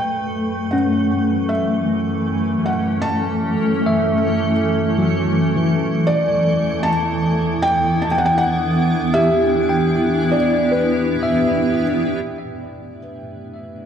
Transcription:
Already playing: F#2 E3 A3 B4 G5
0.71 C#4 F#5
1.00 C#4
1.49 E5
1.66 A4
2.09 E4
2.66 F#5
3.02 A5
3.86 E5
4.98 F#3
5.56 E3
6.07 E2 D5
6.20 B3
6.83 A5
6.91 D4
7.62 G5
8.02 A5
8.11 G5
8.18 F#5
8.26 G5
8.38 F#5
8.85 G4
9.14 G4 E5
9.69 G5
10.32 D5
10.71 B4
11.23 E5
12.22 A3
12.26 D4

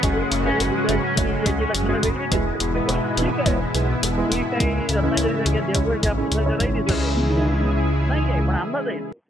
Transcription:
Already playing: F#4
0.03 F#1 G#2 C#3 F#3 G#3 C#4 F#4 G#4, kick, closed hi-hat
0.17 G#3
0.32 F#1 C#3, closed hi-hat
0.46 G#3 C#4 F#4 B4
0.60 F#1 C#3, closed hi-hat
0.74 G#3
0.89 F#1 C#3 G#3 C#4 F#4 G#4, closed hi-hat
1.03 C#4
1.17 F#1 C#3 G#3 C#4 F#4 C#5, kick, closed hi-hat
1.32 G#3
1.46 C#2 C#3 G#3 C#4 F#4 G#4, kick, closed hi-hat
1.60 C#4
1.74 F#1 C#3, closed hi-hat
1.89 G#3 C#4 F#4 G#4
2.03 F#1 C#3, kick, closed hi-hat
2.17 C#4
2.32 E1 B2 E3 G#3 B3 E4 G#4, kick, closed hi-hat
2.46 G#3
2.60 E1 B2, closed hi-hat
2.75 G#3 B3 E4 B4
2.89 E1 B2, closed hi-hat
3.03 G#3
3.17 E1 B2 G#3 B3 E4 G#4, closed hi-hat
3.32 B3
3.46 E1 B2 G#3 B3 E4 C#5, kick, closed hi-hat
3.60 G#3
3.74 B1 B2 G#3 B3 E4 G#4, closed hi-hat
3.89 B3
4.03 E1 B2, closed hi-hat
4.17 G#3 B3 E4 G#4
4.32 E1 B2, closed hi-hat
4.46 B3
4.60 C#2 C#3 E3 G#3 C#4 E4 G#4, kick, closed hi-hat
4.75 G#3
4.89 C#2 C#3, closed hi-hat
5.03 G#3 C#4 E4 B4
5.17 C#2 C#3, closed hi-hat
5.32 G#3
5.46 C#2 C#3 G#3 C#4 E4 G#4, closed hi-hat
5.60 C#4
5.74 C#2 C#3 G#3 C#4 E4 C#5, kick, closed hi-hat
5.89 G#3
6.03 G#1 C#3, kick, closed hi-hat
6.17 G#3 C#4 E4 G#4
6.31 C#2 C#3, closed hi-hat
6.46 G#3 C#4 E4 C#5
6.60 G#1 C#3, kick, closed hi-hat
6.75 C#4
6.89 C#2 C#3 E3 G#3 C#4 E4 G#4, kick, crash

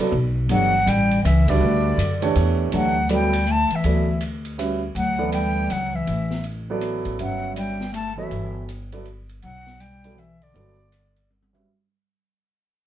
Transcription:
0.00 F#3 B3 E4 A4 D5
0.12 B1
0.48 G1 E3 F#3 A3 D4 G4 C#5 F#5, ride
0.86 A1 G3 G5, hi-hat pedal, ride
1.11 ride
1.23 C#2 E3 E5, hi-hat pedal, ride
1.46 D3 G3 D4 F#4 B4 D5 E5, kick, ride
1.61 D2
1.97 F#2, hi-hat pedal, ride
2.22 E3 A3 D4 G4 C#5, ride
2.35 E2, ride
2.72 D2 E3 F#3 A3 D4 G4 C#5 F#5, ride
3.09 F#3 G3 B3 E4 A4 D5, hi-hat pedal, ride
3.14 G5
3.33 ride
3.46 A3, hi-hat pedal
3.51 A5
3.70 E3, muted upright bass stroke, ride
3.75 E5
3.84 D2 F#3 B3 E4 A4 D5, ride
4.21 hi-hat pedal, ride
4.45 ride
4.58 G3 C#4 F#4 B4 E5, hi-hat pedal, ride
4.95 D2 F#3 F#5, ride
5.19 E3 B3 E4 A4 D5
5.32 G3 G5, hi-hat pedal, ride
5.70 C#2 F#3 F#5, hi-hat pedal, ride
5.94 E3 E5
6.07 A1, ride
6.30 snare
6.44 ride
6.70 F#3 B3 E4 A4 D5
6.81 hi-hat pedal, ride
7.05 A1, ride
7.19 G1 F#3 C#4 F#4 B4 E5 F#5, ride
7.55 G3 G5, hi-hat pedal, ride
7.80 snare
7.92 A3 A5, hi-hat pedal, ride
8.15 E3 F#3 B3 E4 A4 C#5 E5
8.31 G1, ride
8.69 hi-hat pedal, ride
8.92 F#3 B3 E4 A4 D5, ride
9.05 ride
9.29 ride
9.42 B1 F#3 F#5, ride
9.67 snare
9.80 G3 G5, hi-hat pedal, ride
10.04 F#3 B3 E4 A4 D5, ride
10.16 E3 E5, hi-hat pedal
10.42 D3 D5, ride
10.54 G1 F#3 B3 E4 A4 D5, ride
10.92 hi-hat pedal, ride
11.16 ride
11.30 high tom
11.42 high tom
11.53 G3 C#4 F#4 B4 E5, high tom

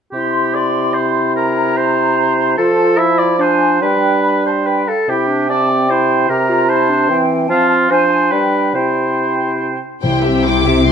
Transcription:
0.12 C3 E4 G4 C6
0.55 D5
0.94 C5
1.36 A#4 A#5
1.77 C5
2.58 F3 F4 A4 A5
2.96 E4 E5
3.19 D5
3.39 D4 C5 G#5
3.81 G3 D4 B4 G5
4.23 B5
4.44 C5 A5
4.65 B4 G5
4.87 A4 F5
5.07 C3 E4 G4 G5
5.28 D4
5.48 C4 D5 A5
5.68 G5
5.90 E4 C5
6.29 C3 G4 A#4 A#5
6.49 F4
6.68 E4 C5 A5
6.90 D4
7.09 E3 C4 G5
7.48 F3 C4 F4 A5
7.69 A5
7.89 F3 D4 C5 G#5
8.08 G#5
8.30 G3 D4 B4 G5
8.73 C3 E4 C5 G5
10.02 C2 C3 G3 C4 E4 C5 G5
10.24 C4 G4 E5
10.44 G3 E4 C5 G5 D6
10.65 C4 G4 E5
10.86 G3 E4 C5 G5 C6

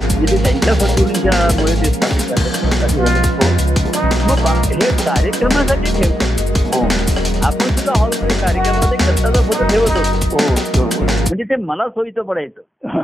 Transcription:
Already playing: G#1 C#4 G#4 A#4 F5
0.01 cross-stick, closed hi-hat
0.07 F3 G#3 A#3, kick, closed hi-hat, shaker
0.11 C#4 F4
0.27 cross-stick, closed hi-hat
0.36 snare, closed hi-hat
0.45 kick, snare, closed hi-hat, shaker
0.54 snare
0.62 C#2, snare, closed hi-hat
0.71 snare, closed hi-hat
0.80 A#1, snare, closed hi-hat, shaker
0.84 snare, closed hi-hat
0.89 snare, closed hi-hat, shaker
0.96 A#1 F3 G#3 A#3 C#4 F4, kick, closed hi-hat
1.07 closed hi-hat
1.15 cross-stick, closed hi-hat, shaker
1.22 G#1 F3 G#3 A#3 C#4 F4
1.32 snare, closed hi-hat
1.41 cross-stick, snare, closed hi-hat
1.47 F3 G#3 A#3, kick, snare, closed hi-hat, open hi-hat, shaker
1.51 C#4 F4
1.58 cross-stick, snare
1.67 closed hi-hat
1.76 snare, closed hi-hat
1.84 A#1, kick, closed hi-hat, shaker
1.93 closed hi-hat, shaker
2.01 snare, closed hi-hat
2.06 snare, closed hi-hat
2.10 kick, snare, closed hi-hat
2.19 snare, closed hi-hat, shaker
2.28 shaker
2.35 C#2 F3 G#3 B3 C#4 D#4 F4 B4 D#5, kick, closed hi-hat, crash
2.54 cross-stick, closed hi-hat, shaker
2.62 B1 F3 G#3 B3 C#4 D#4
2.71 snare, closed hi-hat
2.80 cross-stick, closed hi-hat
2.86 F3 G#3 B3, kick, closed hi-hat, shaker
2.90 C#4 D#4
2.98 F4
3.06 cross-stick, closed hi-hat
3.15 snare, closed hi-hat
3.23 kick, snare, closed hi-hat, shaker
3.41 F2, snare, closed hi-hat
3.59 C#2, closed hi-hat, shaker
3.68 shaker
3.75 C#2 F3 G#3 B3 C#4 D#4, kick, closed hi-hat
3.85 closed hi-hat
3.94 D#4, cross-stick, closed hi-hat, shaker
4.01 B1 F3 G#3 B3 C#4 D#4
4.11 snare, closed hi-hat
4.20 D#4, cross-stick, snare, closed hi-hat
4.26 F3 G#3 B3, kick, snare, closed hi-hat, open hi-hat, shaker
4.30 C#4 D#4
4.37 A#3, cross-stick, snare
4.46 closed hi-hat
4.54 snare, closed hi-hat
4.63 kick, closed hi-hat, shaker
4.72 shaker
4.80 snare, closed hi-hat
4.90 kick, closed hi-hat
4.98 snare, closed hi-hat, shaker
5.07 closed hi-hat, shaker
5.15 F#1 F#3 G#3 A#3 C#4 D#4 F#4 A#4, kick, closed hi-hat
5.33 cross-stick, closed hi-hat, shaker
5.41 D#1 F#3 G#3 A#3 C#4 D#4
5.51 snare, closed hi-hat
5.59 cross-stick, closed hi-hat
5.65 F#3 G#3 A#3, kick, closed hi-hat, shaker
5.70 C#4 D#4
5.86 cross-stick, closed hi-hat
5.94 snare, closed hi-hat
6.03 kick, snare, closed hi-hat, shaker
6.20 A#1, snare, closed hi-hat
6.38 F#1, closed hi-hat, shaker
6.47 shaker
6.54 F#1 F#3 G#3 A#3 C#4 D#4, kick, closed hi-hat
6.65 closed hi-hat
6.73 cross-stick, closed hi-hat, shaker
6.80 D#1 F#3 G#3 A#3 C#4 D#4
6.90 snare, closed hi-hat
6.99 cross-stick, snare, closed hi-hat
7.05 F#3 G#3 A#3, kick, snare, closed hi-hat, open hi-hat, shaker
7.09 C#4 D#4
7.16 cross-stick, snare
7.25 closed hi-hat
7.34 snare, closed hi-hat
7.42 F#1, kick, closed hi-hat, shaker
7.51 shaker
7.60 snare, closed hi-hat
7.69 kick, closed hi-hat
7.77 snare, closed hi-hat, shaker
7.86 shaker
7.93 B1 F#3 A#3 B3 C#4 D#4 F#4 D#5, kick, closed hi-hat
8.12 cross-stick, closed hi-hat, shaker
8.20 F#1 F#3 A#3 B3 C#4 D#4
8.30 snare, closed hi-hat
8.39 cross-stick, closed hi-hat
8.44 F#3 A#3 B3, kick, closed hi-hat, shaker
8.49 C#4 D#4
8.56 F#4
8.64 cross-stick, closed hi-hat
8.74 snare, closed hi-hat
8.82 kick, snare, closed hi-hat, shaker
8.99 D#2, snare, closed hi-hat
9.17 B1, closed hi-hat, shaker
9.26 shaker
9.33 B1 F#3 A#3 B3 C#4 D#4, kick, closed hi-hat
9.43 closed hi-hat
9.52 D#4, cross-stick, closed hi-hat, shaker
9.60 F#1 F#3 A#3 B3 C#4 D#4
9.69 snare, closed hi-hat
9.78 cross-stick, snare, closed hi-hat
9.84 F#3 A#3 B3 D#4, kick, snare, closed hi-hat, open hi-hat, shaker
9.88 C#4 D#4
9.96 cross-stick, snare
10.04 closed hi-hat
10.13 snare, closed hi-hat
10.21 kick, closed hi-hat, shaker
10.30 shaker
10.39 snare, closed hi-hat
10.47 kick, closed hi-hat
10.56 snare, closed hi-hat, shaker
10.65 closed hi-hat, shaker
10.73 A#1 F3 G#3 A#3 C#4 F4 G#4 A#4 F5, kick, closed hi-hat
10.91 cross-stick, closed hi-hat, shaker
10.99 G#1 F3 G#3 A#3 C#4 F4
11.08 snare, closed hi-hat
11.18 cross-stick, closed hi-hat
11.23 F3 G#3 A#3, kick, closed hi-hat, shaker
11.27 C#4 F4

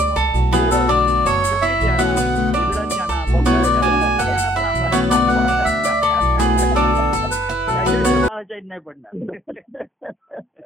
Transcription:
Already playing: D2 D5
0.16 C#2 A4, maracas
0.33 B1 F#3 A3 E4 F#4, maracas
0.51 F#3 A3 B3 E4 F#4 G#4, maracas
0.69 B2 D3 A3 B3 F#4 A4, maracas
0.87 D3 A3 B3 D4 F#4 D5, maracas
1.06 D3 A3 B3 F#4, maracas
1.25 F#1 A4 C#5, maracas
1.44 muted steel-string acoustic guitar stroke, maracas
1.62 E4 E5, maracas
1.80 B1 E3 A3 C#4 F#4, maracas
1.98 E3 A3 B3 C#4 F#4 F#5, maracas
2.17 B2 D3 A3 B3 F#4, maracas
2.35 D3 A3 B3 F#4, maracas
2.54 D3 A3 B3 D4 F#4, maracas
2.71 D2, maracas
2.90 D5, muted steel-string acoustic guitar stroke, maracas
3.09 C#2 A4, maracas
3.27 B1 F#3 A3 E4 F#4, maracas
3.45 F#3 A3 B3 E4 F#4 C#5, maracas
3.63 B2 D3 A3 B3 F#4 D5, maracas
3.82 D3 A3 B3 D4 F#4 G#5, maracas
4.00 D3 A3 B3 F#4, maracas
4.18 F#1 A4 F#5, maracas
4.37 muted steel-string acoustic guitar stroke, maracas
4.56 E4 E5, maracas
4.73 B1 E3 A3 C#4 F#4, maracas
4.91 E3 A3 B3 C#4 F#4 C#5, maracas
5.09 B2 D3 A3 B3 F#4 D5, maracas
5.28 D3 A3 B3 F#4 F#5, maracas
5.46 D3 A3 B3 D4 F#4, maracas
5.65 D2 E5, maracas
5.83 D5, muted steel-string acoustic guitar stroke, maracas
6.01 A4 D5, maracas
6.19 B1 F#3 A3 E4 F#4, maracas
6.38 F#3 A3 B3 E4 F#4 G#4, maracas
6.56 B2 D3 A3 B3 F#4, maracas
6.75 D3 A3 B3 D4 F#4 A4, maracas
6.93 D3 A3 B3 F#4, maracas
7.12 F#1 A4, maracas
7.31 B4, muted steel-string acoustic guitar stroke, maracas
7.49 E4, maracas
7.67 B1 E3 A3 C#4 F#4 A4, maracas
7.85 E3 A3 B3 C#4 F#4 B4, maracas
8.03 B2 D3 A3 B3 F#4 C#5, maracas
8.22 D3 A3 B3 F#4 B4, maracas

